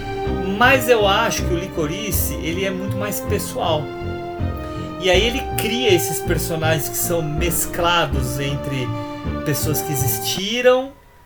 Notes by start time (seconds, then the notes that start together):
Already playing: C3 G4 G5, sub drop
0.26 C2 C3 D#4
0.62 C2 C3 D#4 D#5, taiko low-mid
1.00 C2 C3 C4
1.37 C2 C3 D4 D#4 D5, taiko
1.74 C2 C3 D#4
2.12 F1 F2 C4 D#4 A4 C5, taiko
2.50 F1 F2 D#4
2.88 taiko low-mid
3.25 F1 F2 D#4
3.63 F1 F2 D#4 F4 F5, taiko low-mid
4.01 F1 F2 C4
4.38 F1 F2 D#4 D#5, taiko
4.76 F1 F2 D#4
5.13 A#1 A#2 D4 F4 G4 G5, taiko
5.51 A#1 A#2 D4
5.89 taiko low-mid
6.26 A#1 A#2 D4
6.63 A#1 A#2 D4 F4 F5, taiko low-mid
7.01 A#1 A#2 A#3
7.37 A#1 A#2 D3 D#4 D#5, taiko
7.75 A#1 A#2 D3
8.10 D2 D3 D4 D5, taiko
8.48 D2 D3 D4
8.87 taiko low-mid
9.24 D2 D3 D4
9.60 D2 D3 D4 G4 G5, taiko low-mid
9.99 D2 D3 A3, taiko low-mid
10.35 F4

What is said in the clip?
Mas eu acho que o Licorice ele é muito mais pessoal. E aí ele cria esses personagens que são mesclados entre pessoas que existiram